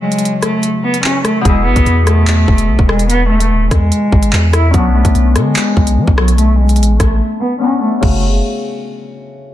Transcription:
Already playing: harp C#3 F#3 F#4
0.01 cello G#3
0.12 closed hi-hat
0.19 closed hi-hat
0.25 closed hi-hat
0.43 cello A3, cross-stick, closed hi-hat
0.63 closed hi-hat
0.84 cello B3
0.94 closed hi-hat
1.04 cello C#4, clap
1.25 cello A3, cross-stick, closed hi-hat
1.41 harp B2 G#4
1.45 808-style bass E1, cello G#3, harp E4, kick, closed hi-hat
1.66 808-style bass G#1, cello B3
1.76 808-style bass G#1, kick, closed hi-hat
1.86 808-style bass E2, closed hi-hat
2.07 cello A3, cross-stick, closed hi-hat
2.27 clap, closed hi-hat
2.48 808-style bass E1, kick
2.58 closed hi-hat
2.69 808-style bass B1
2.79 808-style bass E1, kick
2.89 cello G#3, cross-stick
2.99 closed hi-hat
3.10 cello B3, closed hi-hat
3.30 cello A3
3.40 closed hi-hat
3.51 808-style bass D1
3.61 808-style bass E1
3.71 808-style bass E2, cello G#3, kick, cross-stick, closed hi-hat
3.92 closed hi-hat
4.12 808-style bass G#1, kick
4.23 closed hi-hat
4.33 808-style bass E2, clap
4.53 cello E4, cross-stick, closed hi-hat
4.71 808-style bass B1, cello F#3, harp B3 C#4, kick, closed hi-hat
4.78 harp D4
4.95 cello A3
5.05 808-style bass B1, kick, closed hi-hat
5.15 808-style bass B1, closed hi-hat
5.36 808-style bass D3, cello G#3, cross-stick, closed hi-hat
5.56 clap, closed hi-hat
5.77 808-style bass B1, kick
5.87 closed hi-hat
5.97 808-style bass F#3
6.07 808-style bass B1, kick
6.18 cello F#3, cross-stick
6.28 closed hi-hat
6.38 cello A3, closed hi-hat
6.59 cello G#3
6.69 closed hi-hat
6.76 808-style bass A1, closed hi-hat
6.83 closed hi-hat
7.00 808-style bass A1, cello A3, kick, cross-stick, closed hi-hat
7.41 cello B3
7.59 harp B3 C#4 D4, cello C#4
7.82 cello A3
8.01 808-style bass F#1, harp C#3 A3 F#4, cello A3, kick, crash

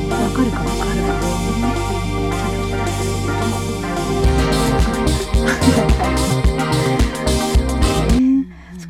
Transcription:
Already playing: analog synth bass G1, analog polysynth F3 A#3 D4 G4, violin section A#4 F5 G5 D6
0.11 clean electric guitar F4 G4 A#4, synth arpeggio sound F4, open hi-hat
0.25 synth arpeggio sound G4
0.38 synth arpeggio sound A#3, muted clean electric guitar stroke
0.52 synth arpeggio sound D4, clean electric guitar F4 G4 A#4
0.66 synth arpeggio sound F4, open hi-hat
0.80 synth arpeggio sound G4
0.93 analog polysynth F3 A#3 D4 G4, synth arpeggio sound A#3
1.07 synth arpeggio sound D4, clean electric guitar F4 G4 A#4
1.21 analog polysynth F3 A#3 D4 C5, synth arpeggio sound F4, open hi-hat
1.35 analog polysynth F3 A#3 D4 G4, synth arpeggio sound G4
1.49 synth arpeggio sound A#3
1.62 synth arpeggio sound D4, clean electric guitar F4 G4 A#4
1.76 synth arpeggio sound F4, open hi-hat
1.90 synth arpeggio sound G4
2.03 analog polysynth F3 A#3 D4 G4, synth arpeggio sound A#3
2.18 synth arpeggio sound D4
2.31 clean electric guitar F4 G4 C5, synth arpeggio sound F4, open hi-hat
2.46 synth arpeggio sound G4
2.58 synth arpeggio sound A#3, muted clean electric guitar stroke
2.73 synth arpeggio sound D4, clean electric guitar F4 G4 A#4
2.86 synth arpeggio sound F4, open hi-hat
3.01 synth arpeggio sound G4, open hi-hat
3.14 synth arpeggio sound A#3
3.27 synth arpeggio sound D4, clean electric guitar F4 G4 A#4
3.41 synth arpeggio sound F4, open hi-hat
3.55 synth arpeggio sound G4
3.69 synth arpeggio sound A#3
3.83 synth arpeggio sound D4, clean electric guitar F4 G4 C5
3.96 analog polysynth D#3 A#3 C4 G4, synth arpeggio sound F4, open hi-hat
4.11 synth arpeggio sound G4
4.23 analog synth bass C2, analog polysynth D#3 A#3 C4 G4, synth arpeggio sound A#3, violin section A#4 D#5 G5 C6, kick, closed hi-hat, crash, tambourine, impact
4.38 clean electric guitar C4 D#4 G4 A#4, synth arpeggio sound C4, closed hi-hat, tambourine
4.51 analog synth bass C2, synth arpeggio sound D#4, open hi-hat, tambourine
4.65 analog synth bass C3, synth arpeggio sound G4, closed hi-hat, tambourine
4.79 synth arpeggio sound A#3, kick, snare, closed hi-hat, tambourine
4.93 synth arpeggio sound C4, muted clean electric guitar stroke, closed hi-hat, tambourine
5.06 analog synth bass C2, synth arpeggio sound D#4, muted clean electric guitar stroke, open hi-hat, tambourine
5.20 synth arpeggio sound G4, closed hi-hat, tambourine
5.34 analog polysynth D#3 A#3 C4 G4, synth arpeggio sound A#3, kick, closed hi-hat, tambourine
5.48 synth arpeggio sound C4, closed hi-hat, tambourine
5.61 analog synth bass F2, analog polysynth D#3 A#3 C4 C5, clean electric guitar C4 D#4 G4 A#4, synth arpeggio sound D#4, open hi-hat, tambourine
5.75 analog synth bass C2, analog polysynth D#3 A#3 C4 G4, synth arpeggio sound G4, closed hi-hat, tambourine
5.89 analog synth bass C2, synth arpeggio sound A#3, kick, snare, closed hi-hat, tambourine
6.03 clean electric guitar C4 D#4 G4 C5, synth arpeggio sound C4, closed hi-hat, tambourine
6.16 synth arpeggio sound D#4, open hi-hat, tambourine
6.30 analog synth bass C3, synth arpeggio sound G4, closed hi-hat, tambourine
6.43 analog polysynth D#3 A#3 C4 G4, synth arpeggio sound A#3, kick, closed hi-hat, tambourine
6.58 clean electric guitar C4 D#4 G4 A#4, synth arpeggio sound C4, closed hi-hat, tambourine
6.71 analog synth bass C2, synth arpeggio sound D#4, open hi-hat, tambourine
6.85 analog synth bass C3, synth arpeggio sound G4, closed hi-hat, tambourine
6.99 synth arpeggio sound A#3, kick, snare, closed hi-hat, tambourine
7.13 synth arpeggio sound C4, muted clean electric guitar stroke, closed hi-hat, tambourine
7.26 analog synth bass C2, synth arpeggio sound D#4, muted clean electric guitar stroke, open hi-hat, tambourine
7.41 synth arpeggio sound G4, open hi-hat, tambourine
7.54 analog synth bass C2, synth arpeggio sound A#3, kick, closed hi-hat, tambourine
7.68 synth arpeggio sound C4, closed hi-hat, tambourine
7.81 analog synth bass G2, clean electric guitar C4 D#4 G4 C5, synth arpeggio sound D#4, kick, open hi-hat, tambourine
7.96 analog synth bass A#1, synth arpeggio sound G4, closed hi-hat, tambourine
8.09 synth arpeggio sound A#3, kick, snare, closed hi-hat, tambourine

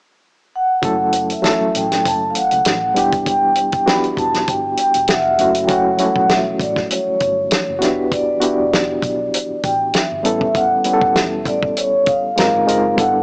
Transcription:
0.56 vibraphone F#5
0.82 fingered electric bass F#1, reed electric piano F#3 A3 C#4 E4 A4, kick, closed hi-hat
1.12 closed hi-hat
1.30 vibraphone E5, closed hi-hat
1.42 reed electric piano F#3 A3 C#4 E4 A4, snare, closed hi-hat
1.61 muted fingered electric bass stroke
1.75 fingered electric bass A1, vibraphone G5, closed hi-hat
1.92 snare, closed hi-hat
2.05 fingered electric bass F#1, vibraphone A5, kick, closed hi-hat
2.30 vibraphone F5
2.35 vibraphone F#5, closed hi-hat
2.51 fingered electric bass C#2, closed hi-hat
2.65 fingered electric bass A1, snare, closed hi-hat
2.94 fingered electric bass E1, reed electric piano G3 B3 D4 E4 G4, vibraphone G5, closed hi-hat
3.12 kick, closed hi-hat
3.26 vibraphone G5, kick, closed hi-hat
3.55 closed hi-hat
3.72 kick, closed hi-hat
3.86 reed electric piano B3 D4 E4 F#4 G4, vibraphone B5, snare, closed hi-hat
4.04 closed hi-hat
4.17 fingered electric bass E1, vibraphone A5, kick, closed hi-hat
4.34 snare, closed hi-hat
4.48 fingered electric bass G1, vibraphone G5, kick, closed hi-hat
4.77 vibraphone G5, closed hi-hat
4.94 fingered electric bass E1, closed hi-hat
5.08 fingered electric bass B1, vibraphone E5, snare, closed hi-hat
5.38 fingered electric bass F#1, reed electric piano F#3 A3 C#4 E4 F#4, vibraphone E5, closed hi-hat
5.54 closed hi-hat
5.64 reed electric piano F#3 A3, vibraphone G5
5.68 fingered electric bass F#1, reed electric piano C#4 E4 F#4, vibraphone F#5, kick, closed hi-hat
5.97 reed electric piano F#3 G3 C#4 E4 F#4, vibraphone F#5, closed hi-hat
6.05 reed electric piano A3
6.16 fingered electric bass B1, kick
6.29 vibraphone E5, snare, closed hi-hat
6.60 fingered electric bass A1, vibraphone D5, kick, closed hi-hat
6.76 kick, snare
6.90 vibraphone C#5, closed hi-hat
7.07 muted fingered electric bass stroke
7.20 fingered electric bass G1, kick, closed hi-hat
7.51 snare, closed hi-hat
7.68 fingered electric bass F#1
7.79 fingered electric bass E1, reed electric piano B3 D4 E4 F#4 G4, snare, closed hi-hat
7.83 vibraphone B4
8.11 vibraphone D5, kick, closed hi-hat
8.40 reed electric piano B3 D4 E4 F#4 G4, closed hi-hat
8.59 fingered electric bass E1
8.73 snare, closed hi-hat
9.02 fingered electric bass B1, kick, closed hi-hat
9.34 closed hi-hat
9.50 muted fingered electric bass stroke
9.63 fingered electric bass A1, vibraphone G5, kick, closed hi-hat
9.94 vibraphone E5, snare, closed hi-hat
10.12 fingered electric bass G1
10.23 fingered electric bass A1, reed electric piano G3 B3 C#4 E4 A4, vibraphone E5, closed hi-hat
10.41 kick
10.55 vibraphone F#5, kick, closed hi-hat
10.84 reed electric piano G3 B3 C#4 E4 G4, vibraphone F#5, closed hi-hat
10.93 reed electric piano A4
11.01 fingered electric bass E1, kick
11.16 vibraphone E5, snare, closed hi-hat
11.45 fingered electric bass A1, vibraphone D5, kick, closed hi-hat
11.63 kick
11.77 vibraphone C#5, closed hi-hat
12.06 vibraphone F5, kick, closed hi-hat
12.36 fingered electric bass G#1, reed electric piano G#3 C4 D#4 F4 A#4, snare, closed hi-hat
12.54 fingered electric bass G1
12.67 fingered electric bass F#1, reed electric piano G#3 C4 D#4 F4 A#4, closed hi-hat
12.97 fingered electric bass G1, reed electric piano G3 B3 D4 E4 A4, vibraphone F#5, kick, closed hi-hat

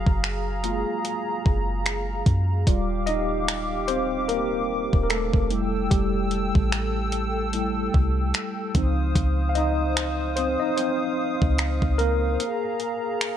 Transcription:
Already playing: tine electric piano F#3 F#4, analog synth pad G#4 F5 A#5
0.07 808-style bass F#1, kick
0.24 finger snap, closed hi-hat
0.64 tine electric piano G#3 A#3 F4, closed hi-hat
1.05 closed hi-hat
1.46 808-style bass F#1, kick
1.86 finger snap, closed hi-hat
2.26 808-style bass F#2, kick, closed hi-hat
2.67 808-style bass D#1, tine electric piano G3 F4 D5, analog synth pad G4 F5 D6, kick, closed hi-hat
3.06 tine electric piano D#4 D#5, closed hi-hat
3.48 finger snap, closed hi-hat
3.88 tine electric piano C4 C5, closed hi-hat
4.28 tine electric piano A#3 A#4, closed hi-hat
4.93 808-style bass D#1, kick
5.03 tine electric piano A#4
5.09 tine electric piano A3 A4, finger snap, closed hi-hat
5.34 808-style bass F1, kick
5.50 tine electric piano G3 A3 E4, analog synth pad A4 G5 E6, closed hi-hat
5.90 808-style bass F1, tine electric piano G3 G4, kick, closed hi-hat
6.31 closed hi-hat
6.55 808-style bass A1, kick
6.72 finger snap, closed hi-hat
7.12 closed hi-hat
7.53 tine electric piano G3 A3 E4, closed hi-hat
7.94 808-style bass C2, kick
8.34 finger snap, closed hi-hat
8.75 808-style bass C#2, tine electric piano F3 C4 D#4, analog synth pad C5 F5 D#6, kick, closed hi-hat
9.16 808-style bass C#2, kick, closed hi-hat
9.49 tine electric piano F5
9.55 tine electric piano D#4 D#5, closed hi-hat
9.97 finger snap, closed hi-hat
10.36 tine electric piano C4 C5, closed hi-hat
10.60 tine electric piano D#4 D#5
10.77 tine electric piano C4 C5, closed hi-hat
11.42 808-style bass C#2, kick
11.58 finger snap, closed hi-hat
11.82 808-style bass C#2, kick
11.98 tine electric piano A#3 A#4, closed hi-hat
12.40 analog synth pad G#4 A#5, closed hi-hat
12.80 closed hi-hat
13.21 finger snap, closed hi-hat

